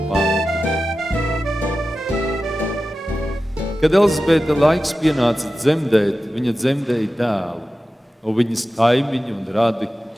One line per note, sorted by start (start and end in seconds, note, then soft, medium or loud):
0.00 0.12 F4 medium
0.14 0.92 E2 medium
0.14 0.36 E3 medium
0.14 0.36 A#3 medium
0.14 0.37 D4 medium
0.14 2.16 E4 medium
0.14 0.37 G4 medium
0.14 0.44 A5 loud
0.46 0.62 F5 medium
0.63 0.75 E3 medium
0.63 0.74 A#3 medium
0.63 0.75 D4 medium
0.63 0.75 G4 medium
0.63 0.93 G5 medium
0.98 1.12 F5 medium
1.11 1.90 A#1 medium
1.11 1.34 E3 medium
1.11 1.35 A#3 medium
1.11 1.34 D4 medium
1.11 1.35 G4 medium
1.11 1.42 E5 medium
1.44 1.94 D5 medium
1.61 1.73 E3 medium
1.61 1.73 A#3 medium
1.61 1.73 D4 medium
1.61 1.73 G4 medium
1.95 2.10 C5 medium
2.09 2.88 A1 medium
2.09 2.32 C#3 medium
2.09 2.32 E3 medium
2.09 2.32 A3 medium
2.09 2.32 C#4 medium
2.09 3.56 G4 medium
2.09 2.32 G4 medium
2.09 2.40 E5 medium
2.43 2.93 D5 medium
2.59 2.71 C#3 medium
2.59 2.71 E3 medium
2.59 2.71 A3 medium
2.59 2.71 C#4 medium
2.59 2.71 G4 medium
2.94 3.38 C#5 medium
3.07 3.86 E1 medium
3.07 3.30 C#3 medium
3.07 3.30 E3 medium
3.07 3.30 A3 medium
3.07 3.31 C#4 medium
3.07 3.31 G4 medium
3.57 3.69 C#3 medium
3.57 3.69 E3 medium
3.57 3.70 A3 medium
3.57 3.69 C#4 medium
3.57 3.70 G4 medium
3.57 4.07 A4 medium
4.05 4.84 E1 medium
4.05 4.29 E3 medium
4.05 4.29 A#3 medium
4.05 4.29 D4 medium
4.05 5.98 A#4 loud
4.05 4.38 A#5 medium
4.09 4.30 G4 medium
4.39 4.56 F5 medium
4.55 4.67 E3 medium
4.55 4.67 A#3 medium
4.55 4.67 D4 medium
4.55 4.67 G4 medium
4.55 4.84 G5 medium
4.88 4.96 F5 medium
5.03 5.82 A#1 medium
5.03 5.25 E3 medium
5.03 5.26 A#3 medium
5.03 5.26 D4 medium
5.03 5.26 G4 medium
5.03 5.87 E5 medium
5.53 5.64 E3 medium
5.53 5.65 A#3 medium
5.53 5.65 D4 medium
5.53 5.65 G4 medium
5.87 7.46 C#5 medium
6.01 6.80 A1 medium
6.01 6.23 C#3 medium
6.01 6.23 E3 medium
6.01 6.23 A3 medium
6.01 6.24 C#4 medium
6.01 6.24 G4 medium
6.01 6.98 A4 medium
6.50 6.62 C#3 medium
6.50 6.62 E3 medium
6.50 6.62 A3 medium
6.50 6.62 C#4 medium
6.50 6.62 G4 medium
6.98 7.78 E1 medium
6.98 7.21 C#3 medium
6.98 7.21 E3 medium
6.98 7.21 A3 medium
6.98 7.21 C#4 medium
6.98 7.30 G4 medium
6.98 7.21 G4 medium
7.31 7.36 A4 medium
7.47 7.60 C#3 medium
7.47 7.60 E3 medium
7.47 7.60 A3 medium
7.47 7.60 C#4 medium
7.47 7.93 G4 medium
7.47 7.60 G4 medium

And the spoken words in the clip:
pantu. Kad Elizabete laiks pienāca dzemdēt, viņa dzemdēja dēlu, un viņas kaimiņi un radi,